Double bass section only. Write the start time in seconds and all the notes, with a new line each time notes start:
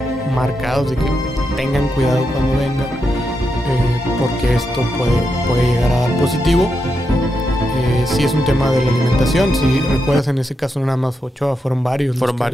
0.06 A1
0.20 A1
0.33 A1
0.46 A1
0.58 A1
0.71 A1
0.84 A1
0.98 C2
1.23 C2
1.49 C2
1.75 C2
2.01 C2
2.26 C2
2.51 C2
2.77 C2
3.02 A#1
3.28 A#1
3.54 A#1
3.79 A#1
4.05 A#1
4.30 A#1
4.56 A#1
4.82 A#1
5.07 F1
5.32 F1
5.58 F1
5.83 F1
6.08 F1
6.33 F1
6.58 F1
6.84 F1
7.09 A1
7.34 A1
7.60 A1
7.85 A1
8.11 A1
8.37 A1
8.61 A1
8.87 A1
9.12 C2
9.38 C2
9.64 C2
9.88 C2
10.14 C2